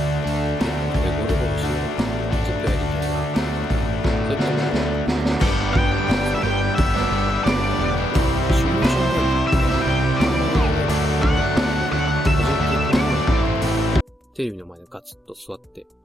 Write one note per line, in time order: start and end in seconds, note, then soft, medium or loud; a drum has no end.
0.00 0.18 D2 medium
0.00 0.59 D3 medium
0.00 1.63 D3 medium
0.00 2.65 D3 medium
0.00 0.56 A3 medium
0.00 0.59 A3 medium
0.00 0.94 A3 medium
0.00 0.59 D4 medium
0.00 0.61 D4 medium
0.00 0.58 F#4 medium
0.00 0.59 A4 medium
0.24 0.53 D2 medium
0.24 1.97 A4 medium
0.24 open hi-hat soft
0.57 0.88 D2 medium
0.57 1.61 D3 medium
0.57 1.25 A3 medium
0.57 1.61 A3 medium
0.57 1.28 D4 medium
0.57 1.28 F#4 medium
0.57 1.62 F#4 medium
0.57 1.28 A4 medium
0.57 snare medium
0.57 open hi-hat medium
0.61 1.62 D4 medium
0.94 1.22 D2 medium
0.94 1.97 A3 medium
0.94 kick medium
0.94 open hi-hat soft
1.26 1.84 D2 medium
1.26 1.62 A3 medium
1.26 1.63 D4 medium
1.26 2.31 D4 medium
1.26 1.62 F#4 medium
1.26 1.61 A4 medium
1.26 kick medium
1.26 open hi-hat medium
1.62 2.29 D3 medium
1.62 2.30 A3 medium
1.62 2.31 D4 medium
1.62 1.97 D4 soft
1.62 1.97 F#4 medium
1.62 3.35 F#4 medium
1.62 1.97 A4 medium
1.62 open hi-hat soft
1.97 2.53 A1 medium
1.97 2.32 A3 medium
1.97 3.68 A3 medium
1.97 2.32 D4 medium
1.97 2.32 F#4 medium
1.97 2.30 A4 medium
1.97 snare medium
1.97 open hi-hat medium
2.30 3.32 D3 medium
2.30 3.33 A3 medium
2.30 3.33 D4 medium
2.30 2.66 F#4 soft
2.30 2.66 A4 medium
2.30 kick medium
2.30 open hi-hat soft
2.34 2.66 D4 soft
2.65 3.22 D2 medium
2.65 3.35 D3 medium
2.65 4.38 D3 medium
2.65 3.33 A3 medium
2.65 3.34 D4 medium
2.65 3.35 F#4 medium
2.65 3.36 A4 medium
2.65 kick medium
2.65 open hi-hat medium
3.02 4.73 A4 medium
3.02 open hi-hat medium
3.34 3.63 D2 medium
3.34 4.36 D3 medium
3.34 4.02 A3 medium
3.34 4.37 A3 medium
3.34 4.03 D4 medium
3.34 4.35 D4 medium
3.34 4.04 F#4 medium
3.34 4.38 F#4 medium
3.34 4.05 A4 medium
3.34 snare medium
3.34 open hi-hat medium
3.69 3.98 A1 medium
3.69 4.72 A3 medium
3.69 kick medium
3.69 open hi-hat soft
4.03 4.32 A2 medium
4.03 4.38 A3 medium
4.03 5.07 D4 medium
4.03 4.39 D4 medium
4.03 4.38 F#4 medium
4.03 4.36 A4 medium
4.03 kick medium
4.03 snare medium
4.37 4.66 D3 medium
4.37 5.05 D3 medium
4.37 5.05 A3 medium
4.37 5.04 D4 medium
4.37 4.71 D4 soft
4.37 5.42 F#4 medium
4.37 4.72 F#4 soft
4.37 4.72 A4 soft
4.37 snare medium
4.57 snare medium
4.71 5.00 D2 medium
4.71 5.06 A3 medium
4.71 5.42 A3 medium
4.71 5.07 D4 medium
4.71 5.06 F#4 medium
4.71 5.04 A4 medium
4.71 snare medium
5.06 5.34 D2 medium
5.06 5.42 D4 medium
5.06 5.39 D4 soft
5.06 5.40 F#4 medium
5.06 5.41 A4 medium
5.06 snare medium
5.25 snare medium
5.39 5.91 G1 medium
5.39 6.07 G2 medium
5.39 6.07 D3 medium
5.39 6.08 G3 medium
5.39 5.74 G3 medium
5.39 8.13 B3 medium
5.39 5.74 B3 medium
5.39 6.08 D4 medium
5.39 8.13 D4 medium
5.39 5.74 D4 medium
5.39 6.10 G4 medium
5.39 8.13 G4 medium
5.39 5.76 G4 loud
5.39 6.09 B4 medium
5.39 8.13 D5 medium
5.39 kick loud
5.39 crash loud
5.73 5.93 G3 medium
5.73 5.92 B3 medium
5.73 5.92 D4 medium
5.73 5.92 G4 medium
5.73 6.34 G5 loud
5.73 kick medium
5.92 6.09 G3 medium
5.92 6.08 B3 medium
5.92 6.09 D4 medium
5.92 6.10 G4 medium
6.08 6.34 G1 medium
6.08 6.78 G2 medium
6.08 6.78 D3 medium
6.08 6.43 G3 medium
6.08 6.42 G3 medium
6.08 6.42 B3 medium
6.08 6.44 D4 medium
6.08 6.43 D4 medium
6.08 6.43 G4 medium
6.08 6.44 G4 loud
6.08 6.42 B4 medium
6.08 snare loud
6.08 open hi-hat medium
6.35 6.43 E5 medium
6.43 6.68 G1 medium
6.43 6.60 D3 medium
6.43 6.62 G3 medium
6.43 6.62 B3 medium
6.43 6.61 D4 medium
6.43 6.77 D4 soft
6.43 6.78 G4 soft
6.43 6.60 G4 medium
6.43 6.78 B4 medium
6.43 6.75 G5 medium
6.60 6.97 G3 medium
6.60 6.96 B3 medium
6.60 6.95 D4 medium
6.60 6.95 G4 medium
6.60 muted overdriven electric guitar stroke medium
6.75 7.03 G1 medium
6.75 7.45 G3 medium
6.75 7.46 D4 medium
6.75 7.42 E5 medium
6.75 kick loud
6.75 open hi-hat medium
6.80 7.46 G4 medium
6.80 7.47 B4 medium
6.96 7.12 G3 medium
6.96 7.12 B3 medium
6.96 7.13 D4 medium
6.96 7.13 G4 medium
6.96 snare soft
7.10 7.36 G1 medium
7.10 7.28 D3 medium
7.10 7.30 G3 medium
7.10 7.29 B3 medium
7.10 7.29 D4 medium
7.14 7.28 G4 medium
7.28 7.47 G3 medium
7.28 7.47 B3 medium
7.28 7.47 D4 medium
7.28 7.47 G4 medium
7.28 muted overdriven electric guitar stroke soft
7.44 7.71 G1 medium
7.44 7.98 G2 medium
7.44 7.98 D3 loud
7.44 7.81 G3 medium
7.44 7.65 G3 loud
7.44 7.65 B3 medium
7.44 7.81 D4 medium
7.44 7.80 G4 medium
7.44 7.93 D5 medium
7.44 snare medium
7.44 open hi-hat medium
7.48 7.64 D4 loud
7.48 7.64 G4 loud
7.48 7.78 B4 medium
7.66 7.99 G3 medium
7.66 7.99 B3 medium
7.66 7.98 D4 medium
7.66 7.98 G4 medium
7.78 8.04 E1 medium
7.78 8.15 D4 soft
7.78 8.15 G4 medium
7.78 8.14 B4 medium
7.99 8.15 G3 medium
7.99 8.14 B3 medium
7.99 8.14 D4 medium
7.99 8.14 G4 medium
8.14 8.65 C2 medium
8.14 8.81 C3 medium
8.14 8.83 C3 medium
8.14 8.81 E3 medium
8.14 8.82 G3 medium
8.14 8.48 G3 medium
8.14 8.82 C4 loud
8.14 10.52 C4 medium
8.14 8.48 C4 medium
8.14 10.52 E4 medium
8.14 8.83 E4 loud
8.14 8.49 E4 loud
8.14 10.52 G4 medium
8.14 8.83 C5 loud
8.14 10.52 E5 medium
8.14 kick loud
8.14 open hi-hat medium
8.18 8.50 G4 loud
8.49 8.83 G3 medium
8.49 8.67 C4 medium
8.49 8.66 E4 medium
8.49 8.64 G4 medium
8.49 kick medium
8.66 8.82 G3 medium
8.66 8.84 C4 medium
8.66 8.84 E4 medium
8.66 8.84 G4 medium
8.82 9.08 C2 medium
8.82 9.17 C3 medium
8.82 9.52 C3 medium
8.82 9.17 E3 medium
8.82 9.18 G3 medium
8.82 9.16 G3 medium
8.82 9.18 C4 medium
8.82 9.17 C4 medium
8.82 9.18 E4 medium
8.82 9.18 E4 loud
8.82 9.18 G4 loud
8.82 9.47 C5 medium
8.82 9.17 C5 medium
8.82 snare loud
8.82 open hi-hat medium
9.16 9.42 C2 medium
9.16 9.69 C3 medium
9.16 9.69 G3 medium
9.16 9.36 C4 medium
9.16 9.51 C4 soft
9.16 9.35 E4 medium
9.16 9.52 E4 medium
9.16 9.34 G4 medium
9.16 9.52 C5 medium
9.21 9.50 G3 soft
9.34 9.70 C4 medium
9.34 9.70 E4 medium
9.34 9.69 G4 medium
9.34 muted overdriven electric guitar stroke soft
9.47 10.20 G3 medium
9.47 9.85 E5 medium
9.52 9.77 C2 medium
9.52 10.21 C4 medium
9.52 10.21 E4 medium
9.52 10.21 C5 medium
9.52 kick loud
9.52 open hi-hat medium
9.70 9.85 G3 medium
9.70 9.86 C4 medium
9.70 9.87 E4 medium
9.70 9.88 G4 medium
9.70 snare soft
9.82 10.10 C2 medium
9.82 10.19 C3 medium
9.82 10.19 G5 loud
9.87 10.20 G3 medium
9.87 10.04 C4 medium
9.87 10.03 E4 medium
9.87 10.02 G4 medium
10.03 10.20 C4 medium
10.03 10.20 E4 medium
10.03 10.21 G4 medium
10.03 muted overdriven electric guitar stroke soft
10.17 10.45 C#2 medium
10.17 10.54 C3 medium
10.17 10.52 C3 loud
10.17 10.55 E3 medium
10.17 10.66 D5 medium
10.21 10.53 G3 loud
10.21 10.55 G3 medium
10.21 10.38 C4 loud
10.21 10.55 C4 medium
10.21 10.37 E4 loud
10.21 10.55 E4 medium
10.21 10.35 G4 loud
10.21 10.53 C5 medium
10.21 snare medium
10.21 open hi-hat soft
10.37 10.54 G3 medium
10.37 10.53 C4 medium
10.37 10.53 E4 medium
10.37 10.52 G4 medium
10.54 10.80 D2 medium
10.54 10.86 D3 medium
10.54 10.73 F#3 medium
10.54 13.25 A3 medium
10.54 10.72 A3 loud
10.54 13.26 D4 medium
10.54 10.71 D4 loud
10.54 10.89 D4 soft
10.54 13.25 F#4 medium
10.54 10.89 F#4 medium
10.54 10.88 A4 medium
10.54 13.25 D5 medium
10.54 kick loud
10.72 10.87 F#3 medium
10.72 10.89 A3 medium
10.72 10.89 D4 medium
10.88 11.38 D2 medium
10.88 11.21 D3 medium
10.88 11.56 D3 medium
10.88 11.22 F#3 medium
10.88 11.24 A3 medium
10.88 11.57 A3 medium
10.88 11.57 D4 medium
10.88 11.23 D4 loud
10.88 11.58 F#4 medium
10.88 11.59 A4 loud
10.88 open hi-hat medium
11.22 11.54 D3 medium
11.22 11.39 F#3 medium
11.22 11.40 A3 medium
11.22 11.38 D4 medium
11.22 11.87 F#5 loud
11.22 kick medium
11.39 11.55 F#3 medium
11.39 11.56 A3 medium
11.39 11.56 D4 medium
11.56 11.81 D2 loud
11.56 11.88 D3 medium
11.56 11.91 D3 medium
11.56 11.88 F#3 loud
11.56 11.90 A3 loud
11.56 11.91 A3 medium
11.56 11.90 D4 loud
11.56 11.92 D4 medium
11.56 11.92 F#4 medium
11.56 11.90 A4 medium
11.56 snare loud
11.56 open hi-hat medium
11.89 12.16 D2 medium
11.89 12.41 D3 medium
11.89 12.08 F#3 medium
11.89 12.07 A3 medium
11.89 12.05 D4 medium
11.89 12.25 A4 soft
11.89 12.27 F#5 medium
11.93 12.26 D4 soft
11.93 12.26 F#4 soft
12.07 12.44 F#3 medium
12.07 12.43 A3 medium
12.07 12.41 D4 medium
12.07 muted overdriven electric guitar stroke soft
12.25 12.50 D2 medium
12.25 12.94 A3 medium
12.25 12.94 D4 medium
12.25 12.95 F#4 medium
12.25 12.95 A4 medium
12.25 12.92 E5 medium
12.25 kick loud
12.25 open hi-hat medium
12.43 12.58 F#3 medium
12.43 12.59 A3 medium
12.43 12.60 D4 medium
12.43 snare soft
12.59 12.84 D2 medium
12.59 12.92 D3 medium
12.59 12.78 F#3 medium
12.59 12.77 A3 medium
12.59 12.75 D4 medium
12.76 12.93 F#3 medium
12.76 12.93 A3 medium
12.76 12.93 D4 medium
12.76 muted overdriven electric guitar stroke soft
12.93 13.18 D2 medium
12.93 13.25 D3 loud
12.93 13.28 D3 medium
12.93 13.12 F#3 medium
12.93 13.11 A3 loud
12.93 13.28 A3 medium
12.93 13.09 D4 loud
12.93 13.28 D4 medium
12.93 13.29 F#4 medium
12.93 13.27 A4 medium
12.93 13.41 D5 medium
12.93 snare loud
12.93 open hi-hat medium
13.10 13.27 F#3 medium
13.10 13.26 A3 medium
13.10 13.25 D4 medium
13.27 13.52 A1 medium
13.27 13.60 A2 medium
13.27 13.61 E3 medium
13.27 14.01 A3 medium
13.27 13.45 A3 loud
13.27 14.01 C4 medium
13.27 13.44 C4 loud
13.27 13.62 C4 soft
13.27 14.01 E4 medium
13.27 13.43 E4 loud
13.27 13.62 E4 soft
13.27 13.62 A4 medium
13.27 14.01 C5 medium
13.27 kick loud
13.32 13.62 A3 soft
13.44 13.61 A3 medium
13.44 13.62 C4 medium
13.44 13.62 E4 medium
13.61 14.01 A1 medium
13.61 14.01 A2 medium
13.61 13.94 E3 medium
13.61 14.01 E3 medium
13.61 13.95 A3 medium
13.61 14.01 A3 medium
13.61 13.95 C4 loud
13.61 14.01 C4 medium
13.61 13.96 E4 loud
13.61 14.01 E4 medium
13.61 14.01 A4 medium
13.61 open hi-hat medium
13.95 14.01 E3 medium
13.95 14.01 A3 medium
13.95 14.01 C4 medium
13.95 14.01 E4 medium
13.95 kick loud